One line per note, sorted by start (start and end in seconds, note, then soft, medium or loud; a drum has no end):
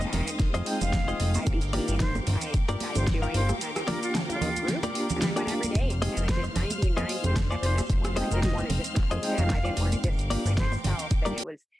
0.00 0.63 G#3 medium
0.00 0.63 C4 medium
0.00 0.64 D#4 medium
0.00 1.43 C5 medium
0.00 5.72 F5 medium
0.00 0.64 G5 medium
0.00 1.43 D#6 medium
0.00 muted clean electric guitar stroke medium
0.00 high conga medium
0.00 shaker soft
0.12 0.22 F1 loud
0.12 muted clean electric guitar stroke soft
0.12 open hi-hat medium
0.12 muted conga medium
0.12 low conga loud
0.28 closed hi-hat medium
0.28 shaker medium
0.39 kick loud
0.39 snare medium
0.39 closed hi-hat medium
0.39 shaker medium
0.54 0.62 F2 medium
0.54 0.81 F4 loud
0.54 0.81 G#4 loud
0.54 0.81 C5 loud
0.54 0.81 D#5 loud
0.54 closed hi-hat medium
0.54 muted conga soft
0.54 high conga medium
0.54 shaker soft
0.65 1.45 G#3 loud
0.65 1.45 C4 medium
0.65 1.45 D#4 medium
0.65 1.46 G5 loud
0.65 open hi-hat loud
0.81 1.13 F1 medium
0.81 1.20 F5 loud
0.81 closed hi-hat soft
0.81 muted conga medium
0.81 low conga medium
0.81 shaker medium
0.93 kick loud
0.93 snare loud
0.93 closed hi-hat medium
0.93 high conga medium
0.93 shaker medium
1.08 1.41 F4 medium
1.08 1.41 G#4 medium
1.08 1.41 C5 medium
1.08 1.41 D#5 loud
1.08 shaker soft
1.20 1.38 F1 medium
1.20 open hi-hat medium
1.20 muted conga soft
1.34 closed hi-hat soft
1.34 high conga loud
1.34 shaker medium
1.47 1.80 G1 loud
1.47 5.72 A#4 medium
1.47 5.72 G5 medium
1.47 5.72 D6 medium
1.47 kick loud
1.47 closed hi-hat medium
1.47 muted conga medium
1.47 shaker medium
1.61 closed hi-hat soft
1.61 shaker soft
1.73 1.92 A#3 medium
1.73 1.92 D4 medium
1.73 1.92 F4 medium
1.73 1.94 F4 loud
1.73 1.94 G4 medium
1.73 1.92 G4 medium
1.73 1.94 A#4 loud
1.73 1.94 D5 loud
1.73 open hi-hat loud
1.73 high conga medium
1.88 2.21 G1 medium
1.88 closed hi-hat soft
1.88 muted conga medium
1.88 shaker medium
2.00 2.15 C5 loud
2.00 kick loud
2.00 snare loud
2.00 closed hi-hat medium
2.00 shaker medium
2.15 muted clean electric guitar stroke medium
2.15 muted conga medium
2.15 high conga medium
2.15 shaker soft
2.27 2.37 G1 loud
2.27 muted clean electric guitar stroke soft
2.27 open hi-hat medium
2.27 low conga medium
2.41 closed hi-hat medium
2.41 shaker medium
2.54 2.66 G2 soft
2.54 kick loud
2.54 closed hi-hat medium
2.54 muted conga medium
2.54 shaker medium
2.68 2.76 G2 medium
2.68 2.95 F4 loud
2.68 2.95 G4 loud
2.68 2.95 A#4 loud
2.68 2.96 D5 loud
2.68 closed hi-hat medium
2.68 high conga medium
2.68 shaker soft
2.80 open hi-hat loud
2.80 muted conga medium
2.95 3.28 G1 loud
2.95 3.05 A#3 medium
2.95 3.05 D4 medium
2.95 3.05 F4 medium
2.95 3.05 G4 medium
2.95 3.08 C5 medium
2.95 closed hi-hat soft
2.95 low conga medium
2.95 shaker medium
3.07 kick loud
3.07 snare loud
3.07 closed hi-hat medium
3.07 high conga medium
3.07 shaker medium
3.22 3.55 F4 medium
3.22 3.55 G4 medium
3.22 3.55 A#4 medium
3.22 3.55 F5 medium
3.22 muted conga medium
3.22 shaker soft
3.34 3.53 G1 medium
3.34 3.50 C5 loud
3.34 open hi-hat medium
3.49 cross-stick medium
3.49 closed hi-hat soft
3.49 muted conga medium
3.49 high conga medium
3.49 shaker medium
3.61 closed hi-hat medium
3.61 shaker medium
3.76 cross-stick medium
3.76 closed hi-hat soft
3.76 shaker soft
3.87 4.91 A#3 medium
3.87 4.92 D4 medium
3.87 4.92 F4 medium
3.87 4.08 F4 loud
3.87 4.09 G4 medium
3.87 4.92 G4 loud
3.87 4.00 A#4 medium
3.87 4.09 A#4 loud
3.87 4.09 D5 loud
3.87 snare medium
3.87 open hi-hat loud
3.87 muted conga medium
3.87 high conga medium
4.03 4.15 F4 medium
4.03 closed hi-hat soft
4.03 shaker medium
4.15 snare loud
4.15 closed hi-hat medium
4.15 muted conga medium
4.15 shaker medium
4.29 4.68 F4 medium
4.29 muted clean electric guitar stroke medium
4.29 closed hi-hat soft
4.29 high conga medium
4.29 shaker soft
4.41 muted clean electric guitar stroke soft
4.41 open hi-hat medium
4.41 low conga loud
4.57 closed hi-hat medium
4.57 muted conga medium
4.57 shaker medium
4.68 snare medium
4.68 closed hi-hat medium
4.68 shaker medium
4.83 5.10 F4 medium
4.83 5.10 G4 loud
4.83 5.10 A#4 loud
4.83 5.10 D5 loud
4.83 closed hi-hat medium
4.83 muted conga medium
4.83 high conga medium
4.83 shaker soft
4.94 5.33 A#3 medium
4.94 5.33 D4 medium
4.94 5.33 F4 medium
4.94 5.33 G4 medium
4.94 open hi-hat loud
5.10 closed hi-hat soft
5.10 low conga medium
5.10 shaker medium
5.22 snare loud
5.22 closed hi-hat medium
5.22 muted conga medium
5.22 high conga medium
5.22 shaker medium
5.36 5.74 A#3 medium
5.36 5.74 D4 medium
5.36 5.74 F4 medium
5.36 5.69 F4 medium
5.36 5.69 G4 medium
5.36 5.74 G4 medium
5.36 5.69 A#4 medium
5.36 5.69 D5 loud
5.36 closed hi-hat soft
5.36 shaker soft
5.47 open hi-hat medium
5.47 muted conga medium
5.63 closed hi-hat soft
5.63 high conga medium
5.63 shaker medium
5.75 6.09 F1 loud
5.75 10.00 C5 medium
5.75 11.44 F5 medium
5.75 7.88 F6 loud
5.75 kick loud
5.75 closed hi-hat medium
5.75 muted conga medium
5.75 shaker medium
5.90 closed hi-hat soft
5.90 shaker soft
6.02 6.20 G#3 medium
6.02 6.20 C4 medium
6.02 6.20 D#4 medium
6.02 6.23 F4 loud
6.02 6.21 G4 medium
6.02 6.23 G#4 loud
6.02 6.23 C5 loud
6.02 6.23 D#5 loud
6.02 open hi-hat loud
6.02 muted conga medium
6.02 high conga loud
6.17 6.49 F1 medium
6.17 closed hi-hat soft
6.17 shaker medium
6.29 6.44 C5 medium
6.29 kick loud
6.29 snare loud
6.29 closed hi-hat medium
6.29 shaker medium
6.43 muted clean electric guitar stroke loud
6.43 muted conga medium
6.43 high conga medium
6.43 shaker soft
6.55 6.65 F1 loud
6.55 muted clean electric guitar stroke soft
6.55 open hi-hat medium
6.55 low conga medium
6.70 closed hi-hat medium
6.70 muted conga medium
6.70 shaker medium
6.82 6.94 F2 soft
6.82 kick loud
6.82 closed hi-hat medium
6.82 shaker medium
6.97 7.05 F2 medium
6.97 7.24 F4 loud
6.97 7.24 G#4 loud
6.97 7.24 C5 loud
6.97 7.24 D#5 loud
6.97 closed hi-hat medium
6.97 high conga medium
6.97 shaker soft
7.09 open hi-hat loud
7.09 muted conga medium
7.23 7.56 F1 medium
7.23 7.33 G#3 medium
7.23 7.33 C4 medium
7.23 7.34 D#4 medium
7.23 7.34 G4 medium
7.23 7.36 C5 medium
7.23 closed hi-hat soft
7.23 low conga medium
7.23 shaker medium
7.36 kick loud
7.36 snare loud
7.36 closed hi-hat medium
7.36 muted conga medium
7.36 high conga medium
7.36 shaker medium
7.50 7.84 F4 medium
7.50 7.84 G#4 medium
7.50 7.84 C5 medium
7.50 7.84 D5 loud
7.50 shaker soft
7.62 7.81 F1 medium
7.62 7.78 C5 loud
7.62 open hi-hat medium
7.78 cross-stick medium
7.78 closed hi-hat soft
7.78 muted conga medium
7.78 high conga loud
7.78 shaker medium
7.89 8.23 F1 loud
7.89 10.02 F6 medium
7.89 kick loud
7.89 closed hi-hat medium
7.89 shaker medium
8.04 cross-stick medium
8.04 closed hi-hat soft
8.04 muted conga medium
8.04 shaker soft
8.15 9.20 G#3 medium
8.15 9.20 C4 medium
8.15 9.21 D#4 medium
8.15 8.37 F4 loud
8.15 8.37 G#4 medium
8.15 8.37 C5 loud
8.15 8.37 D#5 loud
8.15 9.21 G5 loud
8.15 open hi-hat loud
8.15 high conga loud
8.31 8.63 F1 medium
8.31 8.41 A#4 medium
8.31 closed hi-hat soft
8.31 shaker medium
8.43 8.58 D#5 loud
8.43 kick loud
8.43 snare loud
8.43 closed hi-hat medium
8.43 muted conga medium
8.43 shaker medium
8.58 muted clean electric guitar stroke loud
8.58 high conga medium
8.58 shaker soft
8.70 8.79 F1 loud
8.70 muted clean electric guitar stroke soft
8.70 open hi-hat medium
8.70 muted conga medium
8.70 low conga medium
8.84 closed hi-hat medium
8.84 shaker medium
8.96 kick loud
8.96 snare medium
8.96 closed hi-hat medium
8.96 shaker medium
9.11 9.19 F2 medium
9.11 9.38 F4 loud
9.11 9.38 G#4 loud
9.11 9.38 C5 loud
9.11 9.38 D#5 loud
9.11 closed hi-hat medium
9.11 muted conga medium
9.11 high conga medium
9.11 shaker soft
9.22 10.02 G#3 medium
9.22 10.02 C4 medium
9.22 10.02 D#4 medium
9.22 10.03 G5 loud
9.22 open hi-hat loud
9.38 9.70 F1 medium
9.38 9.77 F5 loud
9.38 closed hi-hat soft
9.38 muted conga medium
9.38 low conga medium
9.38 shaker medium
9.49 kick loud
9.49 snare loud
9.49 closed hi-hat medium
9.49 high conga medium
9.49 shaker medium
9.65 9.98 F4 medium
9.65 9.98 G#4 medium
9.65 9.98 C5 medium
9.65 9.98 D5 medium
9.65 shaker soft
9.76 9.96 F1 medium
9.76 open hi-hat medium
9.76 muted conga medium
9.92 closed hi-hat soft
9.92 high conga loud
9.92 shaker medium
10.04 10.37 G1 loud
10.04 11.44 A#4 medium
10.04 11.44 G5 medium
10.04 11.44 D6 loud
10.04 kick loud
10.04 closed hi-hat medium
10.04 muted conga medium
10.04 shaker medium
10.19 closed hi-hat soft
10.19 shaker soft
10.30 10.49 A#3 medium
10.30 10.49 D4 medium
10.30 10.49 F4 medium
10.30 10.51 F4 medium
10.30 10.51 G4 loud
10.30 10.49 G4 medium
10.30 10.51 A#4 loud
10.30 10.51 D5 loud
10.30 open hi-hat loud
10.30 high conga loud
10.45 10.77 G1 medium
10.45 closed hi-hat soft
10.45 muted conga medium
10.45 shaker medium
10.57 10.72 C5 loud
10.57 kick loud
10.57 snare loud
10.57 closed hi-hat medium
10.57 shaker medium
10.71 muted clean electric guitar stroke medium
10.71 muted conga medium
10.71 high conga medium
10.71 shaker soft
10.84 10.94 G1 loud
10.84 muted clean electric guitar stroke soft
10.84 open hi-hat medium
10.84 low conga medium
10.99 closed hi-hat soft
10.99 shaker medium
11.10 11.23 G2 soft
11.10 kick loud
11.10 closed hi-hat medium
11.10 muted conga medium
11.10 shaker medium
11.25 11.33 G2 medium
11.25 11.44 F4 medium
11.25 11.44 G4 loud
11.25 11.44 A#4 loud
11.25 11.44 D5 loud
11.25 closed hi-hat soft
11.25 high conga medium
11.25 shaker soft
11.38 open hi-hat loud
11.38 muted conga medium